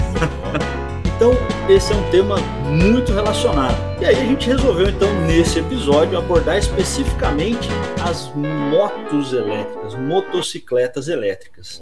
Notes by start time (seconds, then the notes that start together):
0.08 F#2
0.15 C#2 B3 C#4 F4 G#4 B4, kick, snare, ride
0.30 snare
0.41 B1 B3 C#4 F4 G#4 B4 C#5, ride
0.53 D2
0.59 C#2 F3 B3 C#4 F4 G#4 B4, snare, ride
0.73 B3 C#4 F4 G#4 B4
0.88 F1, ride
1.05 F#1 A3 C#4 E4 F#4 A4 C#5, kick, snare, ride
1.32 kick, ride
1.40 F#1 A3 C#4 E4 F#4 A4
1.49 G#1 A3 C#4 E4 A4, snare, ride
1.62 A3 C#4 E4 F#4 A4
1.76 kick, ride
1.85 A1 A3 C#4 E4 A4
1.92 G#1 A3 C#4 E4 F#4 A4 B4, kick, snare, ride
2.05 snare
2.20 F#1 A3 C#4 E4 F#4 A4, ride
2.36 B1 A3 C#4 E4 A4, snare, ride
2.51 A3 C#4 E4 F#4 A4
2.64 D#1 B4, ride
2.80 E1 B3 D4 E4 A4 B4, kick, snare, ride
3.08 D5, kick, ride
3.16 E1 B3 D4 E4 A4 C#5
3.25 F#1 A3 D4 E4 A4, snare, ride
3.39 B3 D4 E4 A4 B4
3.52 kick, ride
3.60 G#1
3.68 F#1 B3 D4 E4 A4 B4, kick, snare, ride
3.96 E1 B3 D4 E4 A4 B4, ride
4.13 A1 A3 D4 E4 A4, snare, ride
4.27 B3 D4 E4 A4 C#5
4.41 C#2, ride
4.57 D2 G3 B3 D4 F#4 G4 B4, kick, snare, ride
4.86 kick, ride
4.93 D2 B3 D4 F#4 G4 B4
5.01 E2 G3 D4 F#4 B4 C#5, snare, ride
5.15 B3 D4 F#4 G4 C#5
5.29 B4, kick, ride
5.37 F#2 G3 D4 F#4 B4
5.46 E2 B3 D4 F#4 G4 A4, kick, snare, ride
5.73 D2 B3 D4 F#4 G4 B4, ride
5.90 G2 G3 D4 F#4 B4, snare, ride
6.04 B3 D4 F#4 G4 B4
6.18 C2 B4, ride
6.34 C#2 B3 C#4 F4 G#4 B4, kick, snare, ride
6.63 kick, ride
6.70 C#2 B3 C#4 F4 G#4 C#5
6.79 C#2 G#3 C#4 F4 B4, snare, ride
6.93 B3 C#4 F4 G#4 B4
7.06 kick, ride
7.16 D2
7.23 C#2 B3 C#4 F4 G#4 B4, kick, snare
7.38 snare
7.51 B3 C#4 F4 G#4 B4 C#5, muted fingered electric bass stroke, snare
7.60 B1, snare
7.69 F2 G#3 C#4 F4 G#4 B4, snare
7.82 B3 C#4 F4 G#4 C#5, snare
7.97 F1, snare
8.05 snare
8.12 C#4 E4 F#4 A4
8.44 C#5
8.49 C#4 E4 F#4 A4
8.58 A3 C#4 E4 A4
8.85 C#4 E4 F#4 A4
8.89 B4
8.94 A3 C#4 E4 A4
9.02 C#4 E4 F#4 G#4 A4
9.33 G#4
9.39 C#4 E4 F#4 G#4
9.47 A3 C#4 E4 A4 B4
9.74 C#4 E4 F#4 A4
9.91 C#4 D#4 G4 A#4
10.27 C#4 D#4 G4 A4
10.36 G3 C#4 D#4 A#4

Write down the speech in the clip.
O próprio. Então, esse é um tema muito relacionado. E aí a gente resolveu, então, nesse episódio, abordar especificamente as motos elétricas, motocicletas elétricas.